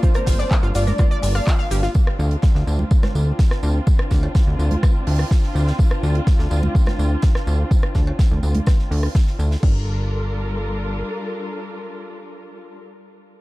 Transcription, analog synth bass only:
\new Staff \with { instrumentName = "Analog synth bass" } { \clef bass \time 4/4 \key g \minor \tempo 4 = 125 r8 g,,16 r8 g,,16 g,,16 r8. g,,16 r8. g,,16 r16 | r8 d,16 r8 d,16 d,16 r8. d,16 r8. d,16 r16 | r8 d,16 r8 d,16 d,16 r8. d,16 r8. d,16 r16 | r8 d,16 r8 d,16 d,16 r8. d,16 r8. d,16 r16 |
r8 d,16 r8 d,16 d,16 r8. d,16 r8. d,16 r16 | g,,2. r4 | r1 | }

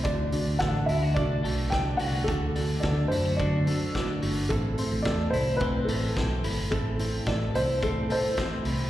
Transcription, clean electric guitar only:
\new Staff \with { instrumentName = "Clean electric guitar" } { \time 4/4 \key a \dorian \tempo 4 = 108 d8 d'8 a'8 e'16 fis'16 d'8 a'8 d'8 fis'8 | d8 d'8 a'8 e'16 fis'16 d'8 a'8 d'8 fis'8 | a,8 c'8 a'8 e'8 c'8 a'8 c'8 e'8 | a,8 c'8 a'8 e'8 c'8 a'8 c'8 e'8 | }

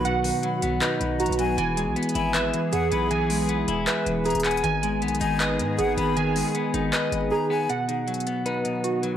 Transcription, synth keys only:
\new Staff \with { instrumentName = "Synth keys" } { \time 4/4 \key b \major \tempo 4 = 157 <fis' b' fis''>2 b'4 fis'4 | gis''2 b'4 gis'4 | gis''2 b'4 gis'4 | gis''2 b'4 gis'4 |
gis''2 b'4 gis'4 | fis''2 b'4 fis'4 | }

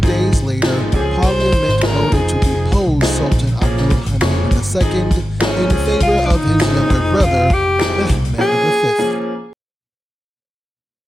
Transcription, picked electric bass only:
\new Staff \with { instrumentName = "Picked electric bass" } { \clef bass \time 4/4 \key f \minor \tempo 4 = 100 aes,,4. des,8 c,8. aes,,8. f,,8 | f,,8. c,8. bes,,8 bes,,8. aes,,16 f,,8 g,,8 | aes,,4. des,8 c,8. aes,,8. f,,8 | f,,4. c,8 r2 | }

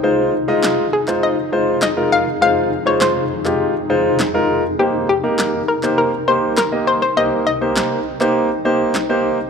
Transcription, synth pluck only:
\new Staff \with { instrumentName = "Synth pluck" } { \time 4/4 \key f \minor \tempo 4 = 101 r4. aes'8 ees''4 ees''8 f''8 | f''8. des''16 c''2 r4 | g'8 g'4 bes'8 bes'8 c''8 bes'8 c''16 c''16 | ees''8 ees''4. r2 | }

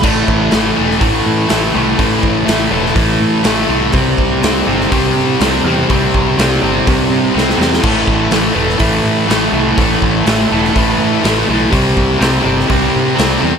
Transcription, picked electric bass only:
\new Staff \with { instrumentName = "Picked electric bass" } { \clef bass \time 4/4 \key a \minor \tempo 4 = 123 a,,8 a,,8 a,,8 e,,8 a,,8 a,8 a,,8 c,8 | a,,8 a,,8 a,,8 e,,8 a,,8 a,8 a,,8 c,8 | c,8 c,8 c,8 g,,8 c,8 c8 c,8 e,8 | c,8 c,8 c,8 g,,8 c,8 c8 c,8 e,8 |
a,,8 a,,8 a,,8 e,,8 a,,8 a,8 a,,8 c,8 | a,,8 a,,8 a,,8 e,,8 a,,8 a,8 a,,8 b,,8 | c,8 c,8 c,8 g,,8 c,8 c8 c,8 e,8 | }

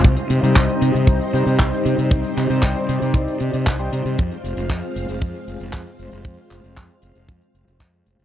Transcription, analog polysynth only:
\new Staff \with { instrumentName = "Analog polysynth" } { \time 4/4 \key c \minor \tempo 4 = 116 r8. <g c' ees' c''>4.~ <g c' ees' c''>16 <g c' ees' c''>4.~ | <g c' ees' c''>8. <g c' ees' c''>4.~ <g c' ees' c''>16 r8. <g c' ees' c''>8. | r1 | r1 | }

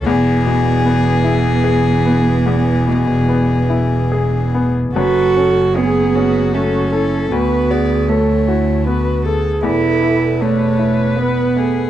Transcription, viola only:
\new Staff \with { instrumentName = "Viola" } { \time 3/4 \key fis \minor \tempo 4 = 77 b2.~ | b2~ b8. r16 | b'8 a'8 gis'4 fis'8 e'8 | fis'8 gis'8 a'8 e'8 fis'8 gis'8 |
a'4 b'2 | }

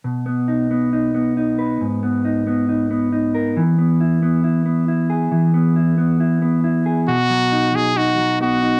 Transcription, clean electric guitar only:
\new Staff \with { instrumentName = "Clean electric guitar" } { \time 4/4 \key b \major \tempo 4 = 136 b,8 b8 dis'8 b8 dis'8 b8 dis'8 b'8 | gis,8 b8 dis'8 b8 dis'8 b8 dis'8 ais'8 | e8 b8 e'8 b8 e'8 b8 e'8 gis'8 | e8 b8 e'8 b8 e'8 b8 e'8 gis'8 |
b,8 fis8 dis'8 fis8 dis'8 fis8 b8 dis'8 | }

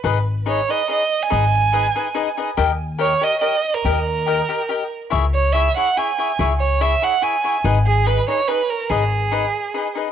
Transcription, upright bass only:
\new Staff \with { instrumentName = "Upright bass" } { \clef bass \time 3/4 \key gis \minor \tempo 4 = 142 gis,,2 r4 | gis,,2 r4 | dis,2 r4 | dis,2 r4 |
cis,2 r4 | cis,2 r4 | gis,,2 r4 | gis,,2 r4 | }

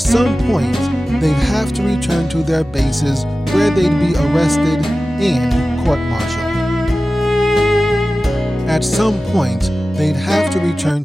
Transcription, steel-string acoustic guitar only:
\new Staff \with { instrumentName = "Steel-string acoustic guitar" } { \time 4/4 \key b \major \tempo 4 = 88 <fis cis' fis' b'>4 <fis cis' fis' b'>8 <cis' fis' b'>8 <fis cis' fis' b'>8 <cis' fis' b'>8 <fis cis' fis' b'>4 | <gis, dis gis b dis' gis'>4 <gis b gis'>8 <gis b gis'>8 <gis b gis'>8 <gis b gis'>8 <gis b dis' gis'>4 | <e gis b e' gis'>4 <gis b e' gis'>8 <b e' gis'>8 <gis b e' gis'>8 <b e' gis'>8 <gis b e' gis'>4 | <b, dis fis cis' dis' b'>4 <fis cis' dis' b'>8 <fis cis' dis' b'>8 <fis cis' dis' b'>8 <fis cis' dis' b'>8 <fis cis' dis' b'>4 | }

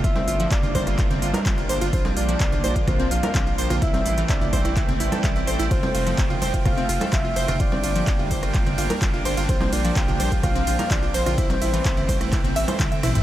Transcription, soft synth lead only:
\new Staff \with { instrumentName = "Soft synth lead" } { \time 4/4 \key g \dorian \tempo 4 = 127 e''4 d''4 r2 | c''8 d''4. c''8 f''4 r8 | e''4 d''4 r2 | c''4. r8 f''4 e''4 |
d''2 r2 | c''8 d''8 g''4 f''4 d''8 c''8~ | c''2. r4 | }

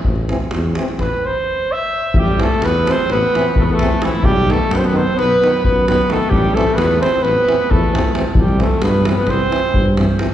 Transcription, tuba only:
\new Staff \with { instrumentName = "Tuba" } { \clef bass \time 9/8 \tempo 4. = 87 a,,4 e,4 a,,16 r2 r16 | a,,4 e,4 a,,8 r8 e,4. | b,,4 fis,4 b,,8 r8 fis,4. | a,,4 e,4 a,,8 r8 e,4. |
c,4 g,4 c,8 r8 g,4. | }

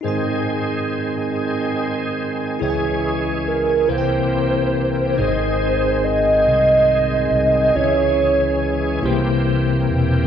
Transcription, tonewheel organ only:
<<
  \new Staff \with { instrumentName = "Tonewheel organ" } { \time 6/8 \key aes \major \tempo 4. = 47 << { aes'2. | aes'4. g'4. | aes'2.~ | aes'4. g'4. | } \\ { c'2. | des'4. c'4. | c'2. | des'4. c'4. | } >> }
  \new Staff \with { instrumentName = "Tonewheel organ" } { \clef bass \time 6/8 \key aes \major << { aes2.~ | aes4. bes4. | aes2.~ | aes4. bes4. | } \\ { ees2. | fes2. | ees2. | fes2. | } >> }
>>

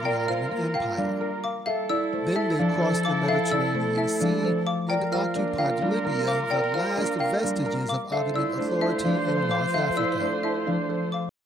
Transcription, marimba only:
\new Staff \with { instrumentName = "Marimba" } { \time 7/8 \key g \dorian \tempo 4 = 130 d''8 c''8 bes'8 g''8 f''8 bes'8 f''8 | e''8 d''8 c''8 a''8 f''8 c''8 f''8 | e''8 d''8 c''8 a''8 f''8 c''8 f''8 | d''8 c''8 bes'8 g''8 f''8 bes'8 f''8 |
d''8 c''8 bes'8 g''8 f''8 bes'8 f''8 | e''8 d''8 c''8 a''8 f''8 c''8 f''8 | e''8 d''8 c''8 a''8 f''8 c''8 f''8 | }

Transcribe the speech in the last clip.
the Ottoman Empire. Then they crossed the Mediterranean Sea and occupied Libya, the last vestiges of Ottoman authority in North Africa.